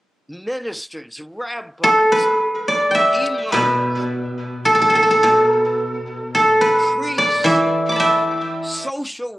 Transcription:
1.84 4.03 A4 medium
2.12 3.52 B4 medium
2.68 4.53 D5 soft
2.91 4.67 E5 medium
2.91 4.46 G5 soft
3.52 5.23 B2 soft
3.52 5.23 B4 soft
4.65 4.74 A4 soft
4.75 4.81 A4 soft
4.82 4.89 A4 soft
4.90 4.95 A4 soft
4.95 5.02 A4 soft
5.03 5.10 A4 soft
5.11 5.23 A4 soft
5.23 7.47 B2 soft
5.23 5.43 A4 medium
5.43 5.55 A#4 medium
5.55 6.61 B4 medium
6.35 8.54 A4 medium
6.61 8.66 B4 medium
7.18 8.90 D5 medium
7.44 8.90 E3 soft
7.44 7.99 E5 medium
7.89 8.90 B5 soft
7.89 8.90 D6 soft
7.96 8.90 E5 medium
7.96 8.90 A5 soft
8.00 8.90 G5 soft

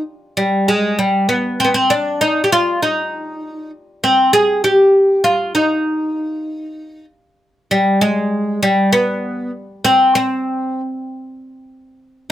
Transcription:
0.37 0.69 G3 medium
0.68 0.97 G#3 medium
0.99 1.28 G3 medium
1.29 1.60 B3 medium
1.60 1.67 C4 medium
1.65 1.73 B3 medium
1.74 1.91 C4 medium
1.90 2.22 D4 medium
2.21 2.44 D#4 loud
2.44 2.51 G4 medium
2.52 2.82 F4 loud
2.83 3.70 D#4 medium
4.04 4.33 C4 medium
4.33 4.64 G#4 loud
4.64 5.24 G4 medium
5.24 5.54 F4 medium
5.55 7.05 D#4 medium
7.71 8.01 G3 medium
8.01 8.62 G#3 loud
8.63 8.91 G3 medium
8.93 9.50 B3 loud
9.85 10.14 C4 loud
10.15 10.80 C4 loud

